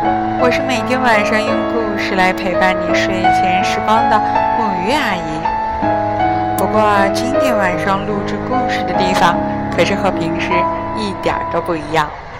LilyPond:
<<
  \new Staff \with { instrumentName = "Grand piano" } { \time 4/4 \key a \lydian \tempo 4 = 80 << { fis''8 e''4 dis''8 cis''4. dis''8 | e''8 fis''4 gis''8 a''4. a''8 | gis''8 fis''4 e''8 dis''4. fis''8 | gis''2 b''2 | } \\ { cis''2 e'2 | cis''2 e''2 | e''2 bis'2 | e''2 e''2 | } >> }
  \new Staff \with { instrumentName = "Grand piano" } { \clef bass \time 4/4 \key a \lydian a,8 e8 a8 cis'2 r8 | a,8 e8 a8 cis'2 r8 | gis,8 e8 gis8 e'8 gis,8 dis8 gis8 bis8 | cis,8 gis,8 cis8 e2 r8 | }
>>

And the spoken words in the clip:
我是每天晚上用故事来陪伴你睡前时光的木鱼阿姨。不过今天晚上录制故事的地方可是和平时一点都不一样，